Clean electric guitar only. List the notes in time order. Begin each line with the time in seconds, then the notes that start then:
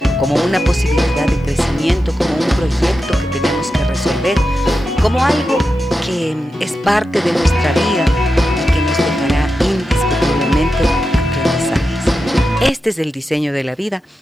0.04 E5
0.25 C#5
0.56 B4
0.66 G#4
0.85 B4
3.03 D#5
3.13 C#5
3.32 C#5
3.44 B4
3.74 D#5
4.24 C#5
4.37 B4
4.66 G#4
4.86 F#4
4.97 G#4
5.16 B4
5.29 C#5
5.49 B4
7.45 B4
7.55 F#4
7.66 E4
7.76 B4
7.85 F#4
7.96 E4
8.07 B4
8.17 F#4
8.26 E4
8.37 B4
8.48 F#4
8.57 E4
8.67 E4
9.91 B4
10.01 F#4
10.11 E4
10.21 B4
10.31 F#4
10.41 E4
10.52 B4
10.62 F#4
10.73 E4
10.83 B4
10.93 F#4
11.03 E4
11.13 E4
12.37 B4
12.56 C#5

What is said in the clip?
como una posibilidad de crecimiento, como un proyecto que tenemos que resolver, como algo que es parte de nuestra vida y que nos dejará indiscutiblemente aprendizajes. Este es el diseño de la vida,